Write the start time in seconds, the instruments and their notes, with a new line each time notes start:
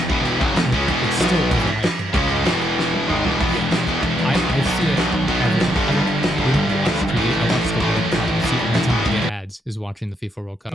0.10 picked electric bass E1, distorted electric guitar E2 B2 E3, kick, crash
0.25 crash
0.41 picked electric bass F#1, distorted electric guitar F#2 C#3 F#3, kick, crash
0.55 picked electric bass E1, distorted electric guitar E2 B2, snare, crash
0.72 picked electric bass C#2, distorted electric guitar C#3 G#3 C#4, kick, crash
0.88 picked electric bass E1, distorted electric guitar E2 B2 E3, kick, crash
1.04 crash
1.19 picked electric bass B1, distorted electric guitar B2 F#3 B3, snare, crash
1.36 crash
1.51 picked electric bass E1, distorted electric guitar E2 B2 E3, kick, crash
1.67 crash
1.83 snare, crash
1.99 crash
2.14 picked electric bass C#2, distorted electric guitar C#3 G#3 C#4, kick, crash
2.29 crash
2.44 picked electric bass E1, distorted electric guitar E2 B2 E3, snare, crash
2.62 crash
2.79 snare
2.94 high tom
3.09 picked electric bass G#1, distorted electric guitar G#2 D#3 G#3, mid tom
3.25 picked electric bass E1, distorted electric guitar E2 B2 E3, floor tom
3.39 picked electric bass E1, overdriven electric guitar E2 B2, distorted electric guitar E3 G#3 B3, kick, crash
3.56 picked electric bass E1, overdriven electric guitar E2 B2, distorted electric guitar E3 G#3, crash
3.71 picked electric bass E1, overdriven electric guitar E2 B2, distorted electric guitar E3 G#3, snare, crash
3.86 picked electric bass E1, overdriven electric guitar E2 B2, distorted electric guitar E3 G#3 B3, kick, crash
4.03 picked electric bass E1, overdriven electric guitar E2 B2, distorted electric guitar E3 G#3, kick, crash
4.17 picked electric bass E2, overdriven electric guitar E2 B2, distorted electric guitar E3 G#3, crash
4.33 picked electric bass B1, overdriven electric guitar E2 B2, distorted electric guitar E3 G#3 B3, snare, crash
4.49 picked electric bass E1, overdriven electric guitar E2 B2, distorted electric guitar E3 G#3, kick, crash
4.65 picked electric bass B1, distorted electric guitar B2 D#3 F#3, overdriven electric guitar B3, kick, crash
4.80 picked electric bass B1, distorted electric guitar B2 D#3, overdriven electric guitar F#3, crash
4.96 picked electric bass B1, distorted electric guitar B2 D#3 F#3, overdriven electric guitar B3, snare, crash
5.12 picked electric bass B1, distorted electric guitar B2 D#3, overdriven electric guitar F#3, kick, crash
5.28 picked electric bass B1, distorted electric guitar B2 D#3 F#3, overdriven electric guitar B3, kick, crash
5.43 picked electric bass A2, distorted electric guitar B2 D#3, overdriven electric guitar F#3, crash
5.60 picked electric bass G#1, distorted electric guitar B2 D#3, overdriven electric guitar F#3, snare, crash
5.75 picked electric bass G1, distorted electric guitar G2 D3 G3, kick, crash
5.91 picked electric bass G1, distorted electric guitar G2 D3 G3, crash
6.06 picked electric bass G1, distorted electric guitar G2 D3, crash
6.22 picked electric bass G1, distorted electric guitar G2 D3, snare, crash
6.36 picked electric bass G1, distorted electric guitar G2 D3, overdriven electric guitar G3, kick, crash
6.41 distorted electric guitar G3
6.54 picked electric bass G1, distorted electric guitar G2 D3, kick, crash
6.69 distorted electric guitar G2 D3, picked electric bass G2, crash
6.85 picked electric bass D2, distorted electric guitar G2 D3 G3, snare, crash
7.01 picked electric bass G1, distorted electric guitar G2 D3, kick, crash
7.17 picked electric bass A1, distorted electric guitar A2 E3 A3, kick, crash
7.33 picked electric bass A1, distorted electric guitar A2 E3, crash
7.48 picked electric bass A1, distorted electric guitar A2 E3 A3, snare, crash
7.64 picked electric bass A1, distorted electric guitar A2 E3, kick, crash
7.80 picked electric bass A1, distorted electric guitar A2 E3 A3, kick, crash
7.95 picked electric bass F#2, distorted electric guitar A2 E3, crash
8.11 picked electric bass A1, distorted electric guitar A2 E3, snare, crash
8.27 picked electric bass A1, distorted electric guitar A2 E3, kick, crash
8.42 picked electric bass E1, overdriven electric guitar E2 B2, distorted electric guitar E3 G#3 B3, kick, crash
8.59 picked electric bass E1, overdriven electric guitar E2 B2, distorted electric guitar E3 G#3, crash
8.74 picked electric bass E1, overdriven electric guitar E2 B2, distorted electric guitar E3 G#3, snare, crash
8.89 picked electric bass E1, overdriven electric guitar E2 B2, distorted electric guitar E3 G#3 B3, kick, crash
9.05 picked electric bass E1, overdriven electric guitar E2 B2, distorted electric guitar E3 G#3, kick, crash
9.21 picked electric bass E2, overdriven electric guitar E2 B2, distorted electric guitar E3 G#3, crash